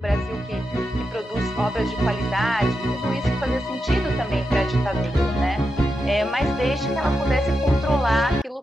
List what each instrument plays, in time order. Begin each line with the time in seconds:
0.09 tuba B1, double bass section B1, cello section B2, viola section F#4, violin section D#5 B5, taiko
0.30 tuba B1, double bass section B1, cello section B2, viola section F#4
0.50 tuba B1, double bass section B1, cello section B2, french horn section F#3 D#4, viola section D#4
0.72 tuba B1, double bass section B1, cello section B2, viola section F#4
0.93 tuba B1, double bass section B1, cello section B2, viola section F#4
1.14 french horn section F#3 D#4
1.34 tuba B1, double bass section B1, cello section B2, viola section F#4
1.55 tuba B1, double bass section B1, cello section B2, viola section F#4
1.77 double bass section B1, tuba B1, cello section B2, french horn section F#3 D#4, viola section D#4
1.97 double bass section B1, tuba B1, cello section B2, viola section F#4
2.19 double bass section B1, tuba B1, cello section B2, viola section F#4
2.39 double bass section B1, tuba B1, cello section B2, french horn section F#3 D#4, viola section D#4
2.60 double bass section B1, tuba B1, cello section B2, viola section F#4
2.82 double bass section B1, tuba B1, cello section B2, viola section F#4
3.03 double bass section B1, tuba B1, cello section B2, french horn section F#3 D#4, viola section D#4
3.24 tuba B1, double bass section B1, cello section B2, viola section F#4
3.45 tuba B1, double bass section B1, cello section B2, viola section F#4
3.68 french horn section F#3 D#4
3.87 tuba B1, double bass section B1, cello section B2, viola section F#4
4.08 tuba B1, double bass section B1, cello section B2, viola section F#4
4.29 tuba B1, double bass section B1, cello section B2, french horn section F#3 D#4, viola section D#4
4.51 tuba B1, double bass section B1, cello section B2, viola section F#4
4.72 tuba B1, double bass section B1, cello section B2, viola section F#4
4.93 tuba B1, double bass section B1, cello section B2, french horn section F#3 D#4, viola section D#4
5.14 tuba C#2, double bass section C#2, cello section C#3, viola section F4, violin section G#5, taiko
5.35 tuba C#2, double bass section C#2, cello section C#3, viola section F4
5.57 tuba C#2, double bass section C#2, cello section C#3, french horn section G#3 F4, viola section C#4
5.77 tuba C#2, double bass section C#2, cello section C#3, viola section F4, violin section C#5, taiko
5.99 tuba C#2, double bass section C#2, cello section C#3, viola section F4
6.21 french horn section G#3 F4
6.40 tuba C#2, double bass section C#2, cello section C#3, viola section F4, taiko
6.60 tuba C#2, double bass section C#2, cello section C#3, viola section F4
6.81 tuba C#2, double bass section C#2, cello section C#3, french horn section G#3 F4, viola section C#4
7.03 tuba C#2, double bass section C#2, cello section C#3, viola section F4
7.24 tuba C#2, double bass section C#2, cello section C#3, viola section F4
7.45 tuba C#2, double bass section C#2, cello section C#3, french horn section G#3 F4, viola section C#4
7.66 tuba C#2, double bass section C#2, cello section C#3, viola section F4, taiko, reverse cymbal
7.88 tuba C#2, double bass section C#2, cello section C#3, viola section F4
8.08 tuba C#2, double bass section C#2, cello section C#3, french horn section G#3 F4, viola section C#4
8.30 tuba C#2, double bass section C#2, cello section C#3, viola section F4, taiko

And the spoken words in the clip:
Brasil que que produz obras de qualidade, tudo isso fazia sentido também para a ditadura, né? É, mas desde que ela pudesse controlar aquilo